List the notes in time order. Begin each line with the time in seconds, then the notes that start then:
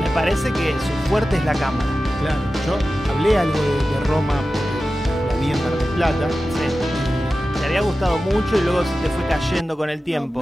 Already playing: C3 G3 G4 A4
0.06 C2 C3 E3 C4 D4 G4, kick, closed hi-hat
0.30 C2 G3 D4 G4, kick, clap, closed hi-hat
0.35 C4
0.55 C2 E3 C4 D4 G4, snare, clap, closed hi-hat
0.68 D4
0.81 B1 G3 D4 E4 G4, open hi-hat
0.85 C4
1.05 C2 C3 E3 C4 D4 E4 G4, kick, closed hi-hat
1.31 C2 C4 D4 F#4 G4, kick, closed hi-hat
1.54 C2 E3 C4 D4 G4, snare, clap, closed hi-hat
1.59 G4
1.79 C2 G3 C4 D4 G4, kick, closed hi-hat
2.05 C2 C3 E3 C4 D4 G4, kick, closed hi-hat
2.30 C2 G3 C4 D4 G4, kick, clap, closed hi-hat
2.55 C2 E3 C4 D4 G4, snare, clap, closed hi-hat
2.67 D4
2.80 F#1 G3 C4 D4 G4, kick, open hi-hat
3.05 G1 G3 A3 D4 G4 A4, kick, closed hi-hat
3.30 G1 A3 D4 G4 D5, kick, closed hi-hat
3.54 G1 G3 A3 D4 G4 B4, snare, clap, closed hi-hat
3.80 G1 A3 D4 G4, kick, closed hi-hat
4.05 G1 G3 A3 D4 G4 A4, kick, closed hi-hat
4.30 G1 A3 D4 G4 B4, kick, clap, closed hi-hat
4.54 G1 G3 A3 C4 D4, snare, clap, closed hi-hat
4.58 G4
4.68 D4
4.79 F#1 A3 D4 G4 A4, open hi-hat
5.05 E1 E2 E3 B3 E4 G4 A4, kick, closed hi-hat
5.30 E1 B3 E4 G4, kick, closed hi-hat
5.54 E1 E3 B3 E4 G4, snare, clap, closed hi-hat
5.58 G4
5.80 E1 G3 B3 E4 G4, kick, closed hi-hat
6.04 E1 E3 B3 E4 G4, kick, snare
6.29 E1 G3 B3 E4 G4, snare, clap
6.55 E1 E3 B3 D4 E4 G4, snare, clap
6.68 snare
6.80 B1 G3 B3 E4 G4, snare
6.93 snare
7.05 C2 C3 E3 C4 D4 G4, kick, closed hi-hat
7.30 G3 C4 D4 G4, kick, closed hi-hat
7.42 C2
7.55 C2 C3 E3 C4 D4 G4, snare, clap, closed hi-hat
7.80 C2 G3 C4 D4 G4, closed hi-hat
8.05 E3 C4 D4 G4 A4, kick, closed hi-hat
8.30 C2 G3 C4 D4 G4, kick, closed hi-hat
8.55 C2 C3 E3 C4 D4 G4, snare, clap, closed hi-hat
8.79 C2 C4 D4 E4 G4, open hi-hat
9.04 C2 C3 E3 C4 D4 G4, kick, closed hi-hat
9.30 G3 C4 D4 G4, kick, closed hi-hat
9.43 C2
9.55 C2 C3 E3 C4 D4, snare, clap, closed hi-hat